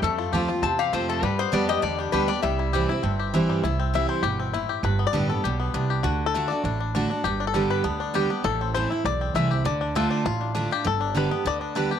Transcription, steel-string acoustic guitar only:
0.04 0.61 F2 loud
0.33 0.48 F3 medium
0.33 0.49 A3 medium
0.33 0.49 C4 loud
0.33 0.48 F4 loud
0.49 0.64 C4 soft
0.49 0.63 F4 medium
0.64 1.21 C3 medium
0.93 1.22 F3 loud
0.93 1.22 A3 medium
0.93 1.22 C4 loud
0.93 1.23 F4 medium
1.23 1.80 G2 loud
1.52 1.68 D3 medium
1.52 1.68 G3 loud
1.52 1.69 B3 loud
1.52 1.67 G4 loud
1.68 1.83 B3 soft
1.68 1.82 G4 medium
1.82 2.11 D3 medium
2.13 2.28 D3 medium
2.13 2.29 G3 loud
2.13 2.29 B3 medium
2.13 2.28 G4 loud
2.29 2.44 B3 soft
2.29 2.43 G4 medium
2.43 3.01 C3 medium
2.73 2.89 E3 loud
2.73 2.89 G3 medium
2.73 2.89 C4 medium
2.73 2.88 E4 loud
2.89 3.04 C4 medium
2.89 3.03 E4 medium
3.03 3.61 G2 medium
3.34 3.62 E3 loud
3.34 3.63 G3 medium
3.34 3.63 C4 loud
3.34 3.63 E4 medium
3.65 4.22 C3 medium
3.94 4.22 E3 medium
3.94 4.23 G3 medium
3.94 4.23 C4 medium
3.94 4.23 E4 loud
4.24 4.52 B2 medium
4.54 4.83 A2 medium
4.84 5.41 G2 medium
5.13 5.29 D3 loud
5.13 5.29 G3 loud
5.13 5.30 B3 medium
5.13 5.29 G4 medium
5.30 5.44 B3 soft
5.30 5.44 G4 medium
5.45 5.73 B2 medium
5.74 6.03 C3 medium
6.04 6.33 D3 loud
6.35 6.50 D3 medium
6.35 6.50 A3 medium
6.35 6.50 D4 loud
6.35 6.49 F#4 loud
6.50 6.65 D4 soft
6.50 6.64 F#4 medium
6.65 7.22 A2 loud
6.95 7.10 D3 medium
6.95 7.10 A3 medium
6.95 7.10 D4 medium
6.95 7.09 F#4 loud
7.11 7.25 D4 soft
7.11 7.24 F#4 medium
7.25 7.82 G2 medium
7.54 7.83 D3 medium
7.54 7.83 G3 medium
7.54 7.84 B3 medium
7.54 7.84 G4 loud
7.84 8.13 D3 medium
8.14 8.30 D3 medium
8.14 8.30 G3 medium
8.14 8.30 B3 loud
8.14 8.29 G4 loud
8.30 8.45 B3 soft
8.30 8.44 G4 medium
8.44 9.02 A2 medium
8.75 8.90 E3 loud
8.75 8.91 A3 medium
8.75 8.91 C4 loud
8.75 8.91 E4 loud
8.92 9.06 C4 soft
8.92 9.05 E4 medium
9.06 9.63 E2 medium
9.35 9.50 E3 loud
9.35 9.51 A3 loud
9.35 9.51 C4 medium
9.35 9.50 E4 medium
9.52 9.66 C4 soft
9.52 9.65 E4 medium
9.65 9.94 D3 loud
9.95 10.24 D3 loud
9.95 10.24 A3 loud
9.95 10.24 D4 loud
9.95 10.25 F4 loud
10.26 10.83 A2 medium
10.55 10.70 D3 medium
10.55 10.70 A3 medium
10.55 10.71 D4 medium
10.55 10.70 F4 loud
10.71 10.85 D4 soft
10.71 10.85 F4 medium
10.84 11.42 G2 loud
11.15 11.30 D3 loud
11.15 11.31 G3 medium
11.15 11.31 B3 loud
11.15 11.30 G4 loud
11.31 11.46 B3 soft
11.31 11.45 G4 medium
11.46 11.74 D3 loud
11.75 11.91 D3 medium
11.75 11.91 G3 loud
11.75 11.91 B3 medium
11.75 11.91 G4 loud
11.92 11.99 B3 soft
11.92 11.99 G4 medium

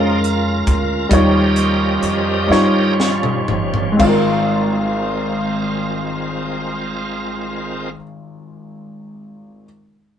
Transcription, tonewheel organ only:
0.00 0.19 F3 soft
0.00 0.19 A#3 soft
0.00 0.20 D#4 soft
0.00 1.07 F4 medium
0.00 1.10 A#4 medium
1.10 3.47 F3 soft
1.10 3.47 G3 soft
1.10 3.47 C#4 medium
1.10 2.94 G4 medium
1.10 2.94 A#4 medium
1.10 2.93 D#5 medium
3.48 3.95 F3 soft
3.48 3.95 G3 soft
3.48 3.95 C#4 soft
3.99 7.89 G#3 medium
3.99 7.89 C4 medium
3.99 7.89 F4 medium
3.99 7.89 A#4 medium

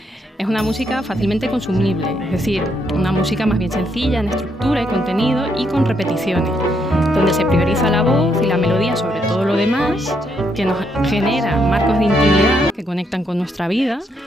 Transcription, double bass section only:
0.58 1.04 D2 soft
1.16 1.62 A1 soft
1.74 2.19 A1 soft
2.32 2.76 E1 medium
2.89 3.34 D2 medium
3.45 3.90 A1 medium
4.02 4.48 D2 medium
4.60 5.07 A1 medium
5.19 5.65 D2 soft
5.77 6.23 A1 soft
6.35 6.80 D#2 medium
6.92 7.37 D#2 medium
7.49 7.94 E1 medium
8.07 8.52 B1 medium
8.64 9.10 A1 soft
9.22 9.69 A1 soft
9.80 10.26 D2 soft
10.38 10.83 A1 soft
10.95 11.40 C#2 medium
11.52 11.98 C#2 medium
12.10 12.63 D2 medium
12.67 12.70 A1 medium

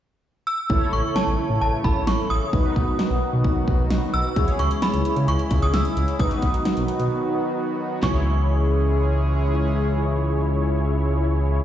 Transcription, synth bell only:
0.47 0.94 E6 loud
0.93 1.16 C#6 medium
1.16 1.60 A5 medium
1.61 1.85 A5 medium
1.84 2.06 B5 medium
2.07 2.18 C#6 medium
2.30 3.64 D#6 medium
4.14 4.61 E6 loud
4.59 4.83 C#6 medium
4.82 5.25 B5 medium
5.28 5.63 C#6 loud
5.63 5.74 D#6 medium
5.74 6.21 E6 loud
6.20 7.53 D#6 medium
8.03 11.64 C#6 medium

